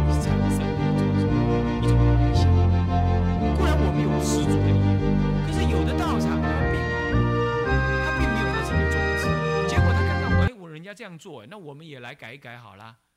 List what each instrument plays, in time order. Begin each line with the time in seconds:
Already playing: double bass section D2, cello section D2, harp D3 F3 A3 A4 D5 F5
0.05 viola section D4, violin section F4 A4, harp F4
0.23 double bass section G1, cello section G2, harp G2, viola section D4, violin section G4 A#4
0.39 viola section D4, violin section G4 A#4
0.43 harp D3
0.58 viola section D4, violin section G4 A#4, harp G4
0.75 double bass section G1, cello section G2, viola section D4, violin section G4 A#4, harp D5
0.93 viola section D4, violin section G4 A#4, harp A#4
1.12 viola section D4, violin section G4 A#4, harp G4
1.28 double bass section A#1, harp A#2, cello section A#2, viola section D4, violin section F4 A#4
1.47 harp F3, viola section D4, violin section F4 A#4
1.64 viola section D4, violin section F4 A#4, harp F4
1.81 double bass section A#1, cello section A#2, viola section D4, violin section F4 A#4, harp D5
1.97 viola section D4, violin section F4 A#4, harp A#4
2.17 viola section D4, violin section F4 A#4, harp F4
2.34 double bass section F1, timpani F2, cello section F2, harp F3, viola section C4, violin section F4 A4
2.51 viola section C4, harp C4, violin section F4 A4
2.70 viola section C4, violin section F4 A4, harp A4
2.86 double bass section F1, cello section F2, viola section C4, violin section F4 A4, harp F5
3.04 viola section C4, violin section F4 A4, harp C5
3.22 viola section C4, violin section F4 A4, harp A4
3.38 cello section D2, double bass section D2, harp D3, viola section D4, violin section F4 A4
3.57 harp A3, viola section D4, violin section F4 A4
3.74 viola section D4, harp F4, violin section F4 A4
3.92 double bass section D2, cello section D2, viola section D4, violin section F4 A4, harp D5
4.10 viola section D4, violin section F4 A4, harp A4
4.26 viola section D4, violin section F4 A4, harp F4
4.43 double bass section G1, cello section G2, harp G2, viola section D4, violin section G4 A#4
4.61 harp D3, viola section D4, violin section G4 A#4
4.79 viola section D4, violin section G4 A#4, harp G4
4.97 double bass section G1, cello section G2, viola section D4, violin section G4 A#4, harp D5
5.15 viola section D4, violin section G4 A#4, harp A#4
5.32 viola section D4, violin section G4, harp G4
5.36 violin section A#4
5.50 double bass section D#2, cello section D#2, harp D#3, viola section D#4, violin section G4 A#4
5.69 harp A#3, viola section D#4, violin section G4 A#4
5.88 viola section D#4, violin section G4 A#4, harp G4
6.04 double bass section D#2, cello section D#2, viola section D#4, violin section G4 A#4, harp D#5
6.23 viola section D#4, violin section G4 A#4, harp A#4
6.42 harp A#2 G4, viola section D#4, violin section F4 G4 A#4, oboe A4
6.47 harp D4
6.52 harp F4
6.56 harp A#4, oboe A#4
6.61 double bass section A#1, cello section A#2, violin section F4
6.77 viola section D4 A#4, violin section A#5
7.13 double bass section A#1, cello section A#2, violin section A#4, oboe D5
7.32 viola section D4 A#4, violin section A#5
7.49 harp C3
7.54 harp D#4
7.58 harp G4
7.65 double bass section C2, cello section C3, viola section C4 G4, violin section G4 D#6, oboe C5
7.84 viola section C4 G4, violin section D#6
8.19 double bass section C2, cello section C3, violin section D#4, oboe G4
8.38 viola section C4 G4, violin section D#6
8.53 harp D#3, violin section F4, oboe A4
8.59 harp D#4
8.64 harp G4
8.71 double bass section D#2, cello section D#2, violin section G4, oboe A#4
8.91 viola section G3 G4, violin section D#6
9.24 double bass section D#2, cello section D#2, violin section A#4, oboe D5
9.43 viola section G3 G4, violin section D#6
9.61 harp F3
9.65 harp C4
9.69 harp F4
9.74 timpani F2, cello section F2, harp G4, violin section G4 C6, oboe C5
9.78 double bass section F1, viola section F3 G4
9.93 viola section F3 G4, violin section C6
10.30 double bass section F1, cello section F2, violin section C4, oboe G4